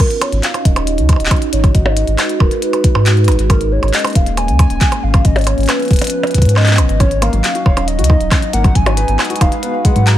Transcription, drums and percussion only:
0.11 closed hi-hat soft
0.21 closed hi-hat loud
0.21 percussion blips medium
0.32 closed hi-hat soft
0.43 clap loud
0.43 closed hi-hat medium
0.54 closed hi-hat soft
0.54 percussion blips medium
0.65 kick loud
0.65 closed hi-hat loud
0.76 closed hi-hat soft
0.76 percussion blips medium
0.87 closed hi-hat medium
0.98 closed hi-hat soft
1.09 kick loud
1.09 closed hi-hat loud
1.09 percussion blips medium
1.13 percussion blips soft
1.16 closed hi-hat soft
1.16 percussion blips soft
1.26 clap loud
1.26 closed hi-hat soft
1.31 kick loud
1.31 closed hi-hat medium
1.31 percussion blips medium
1.36 closed hi-hat soft
1.42 closed hi-hat soft
1.53 closed hi-hat medium
1.64 kick loud
1.64 closed hi-hat soft
1.64 percussion blips medium
1.75 kick loud
1.75 closed hi-hat medium
1.86 percussion blips medium
1.97 closed hi-hat medium
2.07 closed hi-hat soft
2.18 clap loud
2.18 closed hi-hat medium
2.18 percussion blips medium
2.29 closed hi-hat soft
2.40 kick loud
2.40 percussion blips medium
2.51 closed hi-hat soft
2.62 closed hi-hat medium
2.73 closed hi-hat soft
2.73 percussion blips medium
2.84 kick loud
2.84 closed hi-hat medium
2.95 percussion blips medium
3.06 clap loud
3.06 closed hi-hat medium
3.17 closed hi-hat soft
3.24 closed hi-hat soft
3.28 closed hi-hat loud
3.28 percussion blips medium
3.32 closed hi-hat soft
3.39 closed hi-hat soft
3.50 kick loud
3.50 closed hi-hat medium
3.50 percussion blips medium
3.61 closed hi-hat soft
3.83 closed hi-hat soft
3.83 percussion blips soft
3.88 closed hi-hat soft
3.94 clap loud
3.94 closed hi-hat medium
3.99 closed hi-hat soft
4.04 closed hi-hat soft
4.04 percussion blips medium
4.07 closed hi-hat soft
4.10 closed hi-hat soft
4.13 closed hi-hat soft
4.15 kick loud
4.15 closed hi-hat medium
4.26 closed hi-hat soft
4.37 closed hi-hat medium
4.37 percussion blips medium
4.48 closed hi-hat soft
4.59 kick loud
4.59 closed hi-hat medium
4.59 percussion blips medium
4.70 closed hi-hat soft
4.81 kick loud
4.81 clap loud
4.81 closed hi-hat medium
4.92 closed hi-hat soft
4.92 percussion blips soft
5.14 kick loud
5.14 closed hi-hat soft
5.14 percussion blips medium
5.25 kick loud
5.25 closed hi-hat medium
5.36 closed hi-hat soft
5.36 percussion blips medium
5.38 closed hi-hat soft
5.41 closed hi-hat soft
5.44 closed hi-hat soft
5.47 closed hi-hat medium
5.47 percussion blips soft
5.58 closed hi-hat soft
5.60 closed hi-hat soft
5.63 closed hi-hat soft
5.66 clap loud
5.66 closed hi-hat soft
5.69 closed hi-hat medium
5.69 percussion blips medium
5.80 closed hi-hat soft
5.82 closed hi-hat soft
5.85 closed hi-hat soft
5.88 kick loud
5.88 closed hi-hat soft
5.91 closed hi-hat soft
5.93 closed hi-hat soft
5.96 closed hi-hat medium
5.99 closed hi-hat medium
6.01 closed hi-hat medium
6.01 percussion blips soft
6.04 closed hi-hat medium
6.07 closed hi-hat medium
6.10 closed hi-hat medium
6.23 closed hi-hat soft
6.23 percussion blips medium
6.27 closed hi-hat soft
6.31 kick soft
6.31 closed hi-hat soft
6.34 kick medium
6.34 closed hi-hat medium
6.42 kick medium
6.42 closed hi-hat medium
6.45 closed hi-hat soft
6.49 closed hi-hat medium
6.56 clap medium
6.56 percussion blips soft
6.60 clap medium
6.64 clap medium
6.67 clap medium
6.67 closed hi-hat soft
6.71 clap medium
6.75 clap loud
6.75 closed hi-hat medium
6.75 percussion blips medium
6.89 closed hi-hat soft
7.00 kick loud
7.00 closed hi-hat medium
7.00 percussion blips soft
7.11 closed hi-hat soft
7.22 closed hi-hat medium
7.22 percussion blips medium
7.33 closed hi-hat soft
7.44 clap loud
7.44 closed hi-hat medium
7.55 closed hi-hat soft
7.66 kick loud
7.66 percussion blips medium
7.77 closed hi-hat soft
7.77 percussion blips medium
7.88 closed hi-hat medium
7.99 closed hi-hat soft
8.04 closed hi-hat medium
8.10 kick loud
8.10 percussion blips medium
8.21 closed hi-hat soft
8.32 kick loud
8.32 clap loud
8.32 closed hi-hat medium
8.32 percussion blips medium
8.42 closed hi-hat soft
8.53 closed hi-hat medium
8.64 kick loud
8.64 closed hi-hat soft
8.64 percussion blips medium
8.75 kick loud
8.75 closed hi-hat medium
8.86 closed hi-hat soft
8.86 percussion blips medium
8.97 closed hi-hat medium
9.08 closed hi-hat soft
9.19 clap loud
9.19 closed hi-hat soft
9.19 percussion blips medium
9.25 closed hi-hat soft
9.30 closed hi-hat soft
9.36 closed hi-hat medium
9.41 kick loud
9.41 closed hi-hat medium
9.41 percussion blips medium
9.52 closed hi-hat soft
9.63 closed hi-hat medium
9.85 kick loud
9.85 closed hi-hat medium
9.96 closed hi-hat soft
10.07 clap loud
10.07 closed hi-hat medium

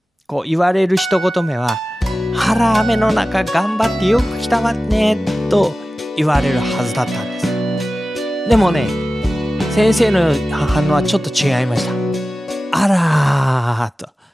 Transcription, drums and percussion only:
2.02 kick loud
2.02 closed hi-hat medium
2.38 closed hi-hat medium
2.74 closed hi-hat medium
3.10 snare loud
3.10 closed hi-hat medium
3.47 closed hi-hat medium
3.82 closed hi-hat medium
4.19 kick loud
4.19 closed hi-hat medium
4.55 closed hi-hat medium
4.91 kick medium
4.91 closed hi-hat medium
5.27 snare loud
5.27 closed hi-hat medium
5.63 closed hi-hat medium
5.99 closed hi-hat medium
6.35 kick loud
6.35 crash loud
6.71 closed hi-hat medium
7.08 closed hi-hat medium
7.44 snare loud
7.44 closed hi-hat medium
7.80 closed hi-hat medium
8.16 closed hi-hat medium
8.52 kick loud
8.52 closed hi-hat medium
8.89 closed hi-hat medium
9.24 kick medium
9.24 closed hi-hat medium
9.60 snare loud
9.60 closed hi-hat medium
9.97 closed hi-hat medium
10.34 closed hi-hat medium
10.69 kick loud
10.69 closed hi-hat medium
11.05 closed hi-hat medium
11.42 closed hi-hat medium
11.77 snare loud
11.77 closed hi-hat medium
12.14 closed hi-hat medium
12.50 closed hi-hat medium

